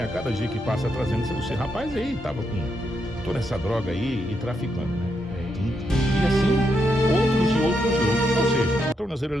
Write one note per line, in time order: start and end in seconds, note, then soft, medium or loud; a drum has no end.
0.00 0.62 F2 medium
0.00 0.63 F2 medium
0.00 1.05 C3 soft
0.00 2.40 C4 soft
0.00 1.07 F4 soft
0.00 1.46 F4 soft
0.00 2.32 F4 medium
0.00 0.50 C5 soft
0.00 0.65 D5 medium
0.00 0.65 G5 medium
0.05 0.25 F3 soft
0.25 0.45 D#3 soft
0.25 1.89 D#4 soft
0.25 0.90 D#4 soft
0.45 0.65 F3 soft
0.64 1.34 C2 soft
0.64 1.34 C2 medium
0.64 2.39 F2 soft
0.64 1.32 C3 soft
0.64 0.85 A3 soft
0.64 1.06 C5 medium
0.64 1.91 A5 medium
0.86 1.06 C4 soft
1.06 2.40 C3 soft
1.06 1.27 A3 soft
1.06 1.75 F4 soft
1.06 1.48 A4 medium
1.27 1.48 F3 soft
1.47 1.69 D#3 soft
1.47 3.26 F4 soft
1.47 2.19 C5 soft
1.47 1.92 D5 medium
1.69 1.91 F3 soft
1.90 2.14 A3 soft
1.90 2.39 D#4 soft
1.90 2.36 D#4 soft
1.90 2.36 C5 soft
1.90 2.36 F5 medium
2.13 2.36 C4 soft
2.35 3.12 A#1 medium
2.35 4.14 A#2 soft
2.35 3.12 A#2 soft
2.35 4.12 A#2 soft
2.35 2.57 D3 soft
2.35 5.65 F4 soft
2.35 5.43 A#4 medium
2.35 5.00 D5 medium
2.59 2.82 F3 soft
2.81 4.58 F3 soft
2.81 3.05 A#3 soft
2.81 3.55 F4 soft
3.04 3.27 F3 soft
3.27 3.49 D3 soft
3.27 5.02 F4 soft
3.27 3.98 A#4 soft
3.49 3.72 F3 soft
3.71 3.94 A#3 soft
3.71 5.45 D4 soft
3.71 4.43 D4 soft
3.93 4.15 F3 soft
4.15 4.89 F1 medium
4.15 4.89 F2 medium
4.15 5.93 A#2 soft
4.15 4.36 D3 soft
4.15 4.86 F3 soft
4.37 4.59 F3 soft
4.59 5.93 F3 soft
4.59 4.81 A#3 soft
4.59 5.30 F4 soft
4.81 5.03 F3 soft
5.03 5.25 D3 soft
5.03 5.93 F4 soft
5.03 5.74 A#4 soft
5.26 5.47 F3 soft
5.47 5.69 A#3 soft
5.47 5.93 D4 soft
5.47 5.91 D4 soft
5.69 5.90 F3 soft
5.88 8.92 C2 medium
5.88 7.52 C2 medium
5.88 7.54 C3 medium
5.88 7.11 C3 medium
5.88 6.69 G3 medium
5.88 6.70 G3 medium
5.88 6.74 G4 medium
5.88 6.69 G4 medium
5.88 6.76 G4 medium
5.88 8.92 D#5 medium
5.88 6.70 G5 medium
5.88 6.76 G5 medium
5.88 concert bass drum medium
5.88 crash medium
6.31 7.95 G3 medium
6.31 6.99 D#4 medium
6.72 7.56 A3 medium
6.72 7.54 A3 medium
6.72 8.37 D#4 medium
6.72 7.40 G4 medium
6.72 7.56 A4 medium
6.72 7.58 A4 medium
6.72 7.56 A5 medium
6.72 7.57 A5 medium
7.14 8.78 C4 medium
7.14 7.81 C4 medium
7.55 8.22 G2 soft
7.55 8.92 C3 medium
7.55 8.79 A#3 loud
7.55 8.80 A#3 medium
7.55 8.80 A#4 medium
7.55 8.77 A#4 loud
7.55 8.82 A#4 medium
7.55 8.81 A#5 medium
7.55 8.79 A#5 loud
7.97 8.92 G3 medium
7.97 8.63 D#4 medium
8.38 8.92 D#4 medium
8.38 8.92 G4 medium
8.79 8.92 D#3 medium
8.79 8.92 C4 medium
8.79 8.92 C4 soft
8.79 8.92 D#4 medium
8.79 8.92 D#5 medium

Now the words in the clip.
a cada dia que passa trazendo esse, esse rapaz aí tava com toda essa droga aí e traficando, né? É, em- e assim, outros e outros e outros. Ou seja, a tornozeleira